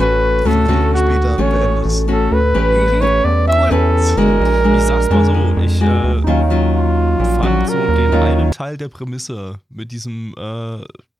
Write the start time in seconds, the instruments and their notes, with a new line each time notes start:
Already playing: nylon-string guitar A2
0.00 analog synth bass A1, nylon-string guitar A3 C#4 F#4, flugelhorn B4
0.45 analog synth bass D2, nylon-string guitar A3 C#4 F#4, flugelhorn A4
0.68 analog synth bass D2, nylon-string guitar D3 A3 C#4 F#4
0.94 flugelhorn F#4
1.38 analog synth bass A1, nylon-string guitar A3 C#4 F#4, flugelhorn C#5
1.61 nylon-string guitar A2
1.85 analog synth bass A1
2.08 nylon-string guitar A3 C#4 F#4, flugelhorn A4
2.31 analog synth bass D2, flugelhorn B4
2.54 analog synth bass A1, nylon-string guitar A3 C#4 G4 B4
3.01 nylon-string guitar C#4 G4 B4, flugelhorn C#5
3.24 analog synth bass E2, flugelhorn D5
3.47 nylon-string guitar E3, flugelhorn E5
3.71 analog synth bass E2, nylon-string guitar C#4 G4 B4, flugelhorn A4
4.17 analog synth bass G1, nylon-string guitar G#3 D4 F#4, flugelhorn A#4
4.40 analog synth bass A#1, nylon-string guitar A#2
4.64 nylon-string guitar G#3 D4 F#4
5.10 analog synth bass F2, nylon-string guitar G#3 D4
5.34 nylon-string guitar F3
5.57 analog synth bass F2
5.80 nylon-string guitar G#3 D4 F#4
6.04 analog synth bass D2
6.24 analog synth bass D#2, nylon-string guitar D#3 F#3 C#4 F4, grand piano D#4 C#5
6.30 grand piano F5
6.50 nylon-string guitar F#3 C#4 F4
6.76 flugelhorn F4
7.19 analog synth bass A#1, nylon-string guitar A#2
7.42 analog synth bass A#1, nylon-string guitar F#3 C#4 F4, flugelhorn F#4
7.69 flugelhorn A#4
7.88 analog synth bass D#2
8.09 analog synth bass D#2, nylon-string guitar D#3 F#3 C#4 F4, grand piano D#4
8.13 grand piano C#5 F5